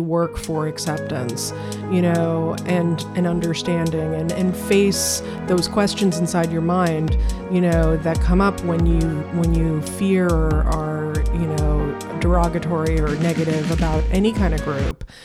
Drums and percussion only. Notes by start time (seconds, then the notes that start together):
0.44 closed hi-hat
0.86 closed hi-hat
0.97 closed hi-hat
1.29 closed hi-hat
1.72 closed hi-hat
2.15 closed hi-hat
2.58 closed hi-hat
2.69 closed hi-hat
3.01 closed hi-hat
3.44 closed hi-hat
3.86 closed hi-hat
4.29 closed hi-hat
4.40 closed hi-hat
4.72 closed hi-hat
5.15 closed hi-hat
5.58 closed hi-hat
6.01 closed hi-hat
6.12 closed hi-hat
6.44 closed hi-hat
6.87 closed hi-hat
7.08 kick
7.29 closed hi-hat
7.72 kick, closed hi-hat
7.83 closed hi-hat
8.15 kick, closed hi-hat
8.58 closed hi-hat
8.79 kick
9.01 closed hi-hat
9.44 kick, closed hi-hat
9.55 closed hi-hat
9.87 closed hi-hat
10.29 kick, closed hi-hat
10.51 kick
10.72 closed hi-hat
11.15 kick, closed hi-hat
11.26 closed hi-hat
11.58 kick, closed hi-hat
12.01 closed hi-hat
12.22 kick
12.44 closed hi-hat
12.86 kick, closed hi-hat
12.97 closed hi-hat
13.08 snare
13.22 snare
13.29 closed hi-hat
13.36 snare
13.51 snare
13.65 snare
13.72 kick, closed hi-hat
13.79 snare
13.94 kick, snare
14.15 closed hi-hat
14.36 kick, snare
14.58 closed hi-hat
14.79 kick, snare